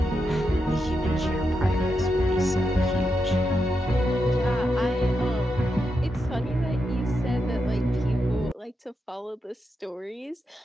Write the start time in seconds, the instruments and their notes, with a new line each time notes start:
Already playing: detuned saw bass D#1, analog synth pad F#3 D#4 F#4 A#4, viola section F#4, violin section F#5 A#5
0.10 cello section D#2, analog synth bass D#3, synth arpeggio sound A#3, viola section D#4, french horn section G#4
0.29 cello section D#2, analog synth bass D#3, viola section A#3, synth arpeggio sound A#3
0.48 analog synth bass D#2, cello section D#2, synth arpeggio sound D#3, viola section F#3, french horn section D#4, taiko
0.67 cello section D#2, analog synth bass D#3, synth arpeggio sound A#3, viola section D#4
0.86 analog synth bass D#2
1.04 cello section D#2, analog synth bass D#2, synth arpeggio sound D#3, viola section F#3
1.23 cello section D#2, analog synth bass D#2, synth arpeggio sound F#3, viola section D#4
1.42 analog synth bass D#2
1.60 detuned saw bass F#1, analog synth bass F#2, cello section F#2, viola section F#3 F#4, analog synth pad F#3 C#4 F#4, synth arpeggio sound F#3, french horn section F#4, violin section F#5, taiko
1.80 cello section F#2, analog synth bass F#3, viola section C#4, synth arpeggio sound C#4
1.98 cello section F#2, analog synth bass F#2, viola section A#3, synth arpeggio sound F#4
2.17 cello section F#2, analog synth bass F#2, viola section F#3, synth arpeggio sound F#3, taiko
2.36 cello section F#2, analog synth bass F#3, viola section C#4, synth arpeggio sound C#4
2.55 cello section F#2, analog synth bass F#3, viola section A#3, synth arpeggio sound C#4
2.74 cello section F#2, analog synth bass F#2, viola section F#3, synth arpeggio sound F#3, french horn section C#5, taiko
2.92 cello section F#2, analog synth bass F#3, viola section C#4, synth arpeggio sound C#4
3.12 analog synth bass F#2
3.30 cello section F#2, analog synth bass F#2, viola section F#3, synth arpeggio sound F#3
3.50 cello section F#2, analog synth bass F#2, synth arpeggio sound A#3, viola section C#4
3.68 analog synth bass F#2
3.87 detuned saw bass B1, analog synth bass B2, cello section B2, viola section F#3, synth arpeggio sound B3, analog synth pad D4 B4, french horn section B4, violin section B5, taiko
4.06 cello section B2, analog synth bass B3, viola section D4, synth arpeggio sound F#4
4.25 cello section B2, analog synth bass B2, viola section B3, synth arpeggio sound B4
4.43 analog synth bass B2, cello section B2, viola section F#3, synth arpeggio sound B3, taiko
4.62 cello section B2, analog synth bass B3, viola section D4, synth arpeggio sound F#4
4.81 cello section B2, analog synth bass B3, viola section B3, synth arpeggio sound F#4
5.01 cello section B2, analog synth bass B2, viola section F#3, synth arpeggio sound B3, taiko
5.19 cello section B2, analog synth bass B3, viola section D4, synth arpeggio sound F#4
5.39 analog synth bass B2
5.57 cello section B2, analog synth bass B2, viola section F#3, synth arpeggio sound B3, taiko low-mid
5.76 cello section B2, analog synth bass B2, viola section D4, synth arpeggio sound D4, taiko high
5.95 analog synth bass B2, taiko low
6.14 detuned saw bass B1, tuba B1, double bass section B1, cello section B2, analog synth bass B2, french horn section F#3 D4, analog synth pad F#3 D4 F#4 B4, synth arpeggio sound B3, viola section F#4, violin section B4 D5, taiko, impact
6.34 analog synth bass B2, synth arpeggio sound D4
6.53 analog synth bass B2, synth arpeggio sound B4
6.71 analog synth bass B2, synth arpeggio sound B3
6.91 analog synth bass B3
7.09 analog synth bass B2, synth arpeggio sound B4
7.27 analog synth bass B2, synth arpeggio sound B3
7.47 analog synth bass B3
7.65 analog synth bass B2, synth arpeggio sound B4
7.84 analog synth bass B2, synth arpeggio sound B3, taiko
8.03 analog synth bass B2, synth arpeggio sound B4
8.22 analog synth bass B2, synth arpeggio sound B4
8.40 detuned saw bass D#1, cello section D#2, tuba D#2, analog synth bass D#2, double bass section D#2, synth arpeggio sound D#3, french horn section A#3 F#4, analog synth pad D#4 A#4, violin section A#4 D#5